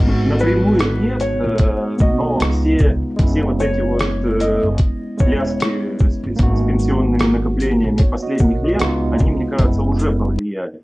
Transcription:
Already playing: tine electric piano G#3 B3
0.00 upright bass G#1, tine electric piano D#4 F4
0.08 tine electric piano F#4
0.39 felt piano B4, shaker
0.79 cross-stick, closed hi-hat
1.20 felt piano C#5, closed hi-hat, shaker
1.44 upright bass A#1
1.58 kick, closed hi-hat
1.97 tine electric piano A#3 B3, kick, shaker
2.01 upright bass B1, tine electric piano D#4 F#4, felt piano D#5
2.37 upright bass C#2, tine electric piano G#3 B3, closed hi-hat
2.41 tine electric piano D#4 F4, cross-stick
2.79 upright bass C#2, kick, shaker
3.17 upright bass F#1, tine electric piano G#3 B3, kick, closed hi-hat
3.21 tine electric piano C#4 E4
3.59 felt piano C#5, shaker
3.99 cross-stick, closed hi-hat
4.40 felt piano D#5, closed hi-hat, shaker
4.63 upright bass F#1
4.78 kick, closed hi-hat
5.17 upright bass E1, tine electric piano G#3 B3, felt piano C#5, kick, shaker
5.21 tine electric piano C#4 E4
5.60 cross-stick, closed hi-hat
5.99 kick, shaker
6.24 upright bass G1
6.36 upright bass G#1, tine electric piano A#3 B3, kick, closed hi-hat
6.41 tine electric piano D#4 F#4
6.79 shaker
7.19 cross-stick, closed hi-hat
7.60 closed hi-hat, shaker
7.84 upright bass A#1
7.98 tine electric piano C#5, kick, closed hi-hat
8.23 tine electric piano F#4 D#5
8.38 upright bass B1, tine electric piano A#4 F#5, kick, shaker
8.64 tine electric piano F#4 D#5
8.77 upright bass C#2, tine electric piano G#3 B3, closed hi-hat
8.81 tine electric piano D#4 F4, cross-stick
9.18 upright bass C#2, kick, shaker
9.58 upright bass F#1, tine electric piano G#3 B3, kick, closed hi-hat
9.62 tine electric piano C#4 E4
9.99 shaker

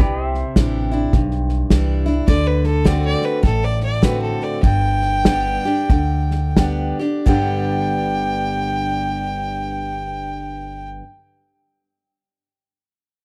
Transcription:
0.00 upright bass C2, steel-string acoustic guitar C3, pedal steel guitar G4 B4 D5
0.20 pedal steel guitar C5
0.26 pedal steel guitar E5
0.34 snare
0.56 upright bass A1, steel-string acoustic guitar E3 G3 D4 E4, kick, snare, hi-hat pedal
0.92 steel-string acoustic guitar D4 E4, snare
1.13 upright bass B1, steel-string acoustic guitar G2, kick, snare
1.31 snare
1.49 snare
1.70 upright bass C2, steel-string acoustic guitar E3 G3 D4 E4, kick, snare, hi-hat pedal
2.06 steel-string acoustic guitar D4 E4, snare
2.27 upright bass D2, steel-string acoustic guitar D3, fiddle D5, kick, snare
2.47 fiddle B4
2.64 fiddle A4, snare
2.85 steel-string acoustic guitar D3 A3 C4 F#4, fiddle D5, kick, snare, hi-hat pedal
3.05 fiddle D5
3.22 fiddle B4, snare
3.43 upright bass A1, steel-string acoustic guitar A2, fiddle A4, kick, snare
3.62 fiddle D5, snare
3.80 fiddle D5, snare
4.02 steel-string acoustic guitar D3 A3 C4 F#4, fiddle B4, kick, snare, hi-hat pedal
4.22 fiddle A4
4.40 fiddle D5, snare
4.63 upright bass G1, steel-string acoustic guitar G2, fiddle G5, kick, snare
5.02 snare
5.25 steel-string acoustic guitar G3 B3 D4 G4, kick, snare, hi-hat pedal
5.65 steel-string acoustic guitar D4 G4, snare
5.89 upright bass D2, steel-string acoustic guitar D3, kick, snare
6.31 snare
6.56 steel-string acoustic guitar G3 B3 D4 G4, kick, snare, hi-hat pedal
6.99 steel-string acoustic guitar D4 G4, snare
7.26 upright bass G1, steel-string acoustic guitar G2 D3 G3 B3 D4 G4, fiddle G5, kick, crash

